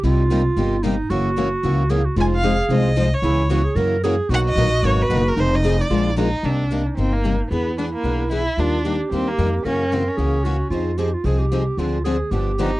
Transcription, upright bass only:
0.03 0.46 C2 medium
0.57 0.99 G1 medium
1.10 1.53 F#1 medium
1.63 2.06 C#2 medium
2.16 2.59 F1 medium
2.69 3.12 C2 medium
3.22 3.66 C#2 medium
3.75 4.19 F#2 medium
4.29 4.51 B1 medium
4.56 4.79 A#1 medium
4.83 5.06 G#1 medium
5.09 5.33 F#1 medium
5.37 5.79 F1 medium
5.90 6.33 A#1 medium
6.43 6.86 C2 medium
6.97 7.40 G1 medium
7.51 7.94 E2 medium
8.04 8.47 B1 medium
8.57 9.00 D#2 medium
9.11 9.34 D#2 medium
9.38 9.61 F2 medium
9.65 10.08 F#2 medium
10.18 10.61 C#2 medium
10.70 11.14 F2 medium
11.24 11.67 C2 medium
11.77 12.21 D2 medium
12.31 12.74 G1 medium

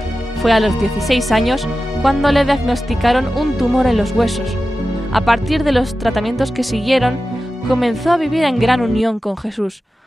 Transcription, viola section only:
0.00 3.42 F#4 medium
0.05 0.13 F#3 soft
0.36 0.44 D#3 soft
0.68 0.97 A#3 medium
1.00 1.08 F#3 soft
1.32 1.61 A#3 medium
1.63 1.71 F#3 soft
1.95 2.03 D#3 soft
2.26 2.56 A#3 medium
2.89 3.19 F#3 soft
3.21 3.29 C#3 soft
3.52 4.75 C#3 medium
4.79 5.10 E3 medium
5.10 5.42 F#3 soft
5.42 6.05 A3 soft
6.04 6.34 D4 soft
6.36 6.44 D4 soft
6.68 6.76 D4 soft
7.00 7.29 D4 soft
7.32 7.40 D4 soft
7.64 7.93 D4 soft
7.96 8.04 D4 soft
8.26 8.34 D4 soft
8.57 8.87 D4 soft
8.88 8.96 D4 soft

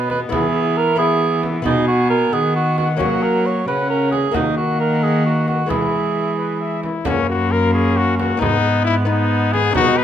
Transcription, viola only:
0.00 0.29 B3 medium
0.32 0.98 B3 medium
0.99 1.64 B3 medium
1.66 2.96 B3 medium
3.00 3.66 A#3 medium
3.68 4.33 C#4 medium
4.34 5.66 A#3 medium
5.70 6.84 G#3 soft
7.06 8.43 A#3 medium
8.42 9.08 B3 medium
9.08 9.78 B3 medium
9.76 10.04 D#4 medium

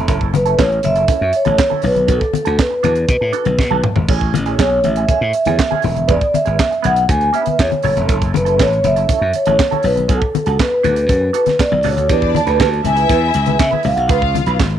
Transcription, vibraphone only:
0.35 0.60 B4 medium
0.60 0.85 C#5 medium
0.85 1.36 E5 loud
1.36 1.86 C#5 medium
1.86 2.11 B4 medium
2.11 2.61 A4 medium
2.61 3.81 B4 medium
4.60 4.85 C#5 medium
4.85 5.09 E5 medium
5.10 6.13 E5 medium
6.11 6.36 D5 medium
6.35 6.86 E5 medium
6.86 6.96 F#5 loud
7.10 7.33 G#5 medium
7.35 7.60 E5 medium
7.60 7.95 C#5 medium
8.37 8.61 B4 medium
8.62 8.86 C#5 loud
8.87 9.37 E5 loud
9.36 9.86 C#5 medium
9.86 9.96 B4 medium
10.11 10.62 A4 medium
10.61 11.34 B4 medium
11.36 11.61 B4 medium
11.61 11.86 D5 medium
12.37 12.87 A5 medium
12.86 13.63 G#5 medium
13.61 13.86 E5 medium
13.86 13.92 F5 medium
13.94 13.99 F#5 medium
14.00 14.33 F5 medium

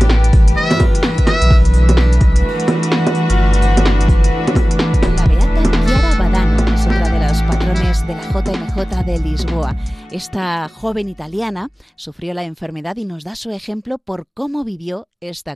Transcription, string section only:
0.00 12.75 E3 medium
0.00 1.50 A3 medium
0.00 1.50 D4 medium
0.00 1.50 G4 medium
1.68 12.75 D4 medium
1.76 12.75 A3 medium
2.38 5.26 F#4 medium
6.12 9.00 G4 medium
9.87 12.75 F#4 medium

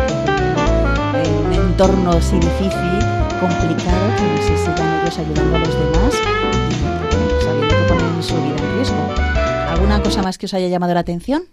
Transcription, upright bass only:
0.08 0.36 C2 medium
0.37 0.65 B1 medium
0.66 0.95 A1 medium
0.95 1.24 G#1 medium
1.24 1.53 G1 medium
1.53 1.82 A1 medium
1.82 2.11 B1 medium
2.12 2.40 C2 medium
2.41 2.70 D2 medium
2.71 2.99 C#2 loud
3.00 3.29 G#2 medium
3.30 3.59 G2 medium
3.59 3.88 A2 medium
3.88 4.17 G#2 medium
4.18 4.47 G2 medium
4.47 4.76 F2 medium
4.76 5.05 D#2 medium
5.05 5.34 D2 medium
5.35 5.64 B1 medium
5.64 5.93 C2 medium
5.94 6.11 A1 medium
6.13 muted upright bass stroke soft
6.23 6.51 G1 medium
6.52 6.80 B1 loud
6.81 7.10 E2 medium
7.12 7.21 F2 medium
7.21 7.30 E2 medium
7.31 7.40 D2 medium
7.41 7.69 A2 medium
7.70 7.98 G2 medium
7.99 8.27 G#2 medium
8.29 8.57 A#2 medium
8.58 8.87 G2 medium
8.88 9.16 F#2 medium
9.17 9.45 D2 medium
9.45 9.74 B1 medium
9.76 10.04 C2 medium
10.05 10.25 A#1 medium

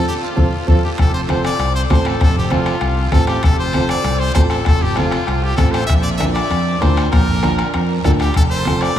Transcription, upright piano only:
0.36 0.46 C4 medium
0.36 0.46 F4 medium
0.36 0.46 A4 medium
0.67 0.77 C4 medium
0.67 0.77 F4 medium
0.67 0.77 A4 medium
1.28 1.50 C4 medium
1.28 1.50 F4 medium
1.28 1.50 A4 medium
1.90 2.11 C4 medium
1.90 2.12 F4 medium
1.90 2.12 A4 medium
2.50 2.72 C4 medium
2.50 2.73 F4 medium
2.50 2.73 A4 medium
3.12 3.34 C4 medium
3.12 3.34 F4 medium
3.12 3.34 A4 medium
3.74 3.96 C4 medium
3.74 3.96 F4 medium
3.74 3.96 A4 medium
4.35 4.57 C4 medium
4.35 4.57 F4 medium
4.35 4.57 A4 medium
4.96 5.18 C4 medium
4.96 5.18 F4 medium
4.96 5.18 A4 medium
5.57 5.79 C4 medium
5.57 5.79 F4 medium
5.57 5.79 A4 medium
6.19 6.41 D4 medium
6.19 6.41 F4 medium
6.19 6.41 A#4 medium
6.80 7.02 D4 medium
6.80 7.02 F4 medium
6.80 7.03 A#4 medium
7.42 7.64 D4 medium
7.42 7.64 F4 medium
7.42 7.64 A#4 medium
8.04 8.26 D4 medium
8.04 8.26 F4 medium
8.04 8.26 A#4 medium
8.65 8.87 C4 medium
8.65 8.87 F4 medium
8.65 8.87 A4 medium

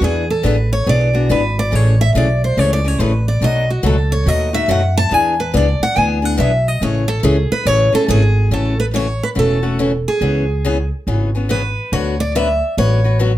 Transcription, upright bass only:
0.01 0.43 E2 medium
0.44 0.85 A1 medium
0.87 1.28 B1 medium
1.30 1.71 G#1 medium
1.73 2.14 A1 medium
2.15 2.56 B1 medium
2.57 2.98 C#2 medium
2.99 3.40 A1 medium
3.41 3.82 B1 medium
3.83 4.25 C#2 medium
4.26 4.68 D#2 medium
4.68 5.10 F#2 medium
5.11 5.53 E2 medium
5.54 5.79 C#2 medium
5.80 muted upright bass stroke soft
5.96 6.38 D2 medium
6.39 6.80 B1 medium
6.81 7.23 A1 medium
7.23 7.49 C#2 medium
7.51 muted upright bass stroke soft
7.65 7.91 A1 medium
7.93 muted upright bass stroke soft
8.08 8.50 G#1 medium
8.51 9.19 A1 medium
9.36 10.05 E1 medium
10.21 10.89 C#2 medium
11.07 11.75 G#1 medium
11.92 12.60 D2 medium
12.77 13.38 A1 medium

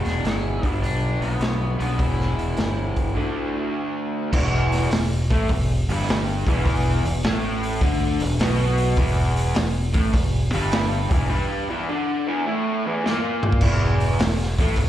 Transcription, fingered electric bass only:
0.05 0.23 E1 medium
0.24 0.61 G1 medium
0.63 0.81 G1 medium
0.82 1.19 B1 medium
1.21 1.39 B1 medium
1.40 1.78 B1 medium
1.80 1.98 B1 medium
1.99 2.37 E1 medium
2.39 2.57 E1 medium
2.58 2.95 G1 medium
2.97 3.15 G1 medium
4.33 4.87 E1 medium
4.92 5.28 E1 medium
5.31 5.48 A1 medium
5.50 5.86 E1 medium
5.89 6.43 G1 loud
6.47 7.01 E1 loud
7.04 7.22 E1 medium
7.24 7.78 A1 medium
7.81 8.18 D2 loud
8.21 8.38 E1 medium
8.39 8.93 B1 loud
8.97 9.51 E1 medium
9.57 9.92 E1 medium
9.95 10.12 A1 medium
10.14 10.50 E1 medium
10.54 11.07 G1 loud
11.11 11.28 E1 loud
13.61 14.16 E1 loud
14.20 14.56 E1 medium
14.59 14.77 A1 loud
14.77 14.88 E1 medium

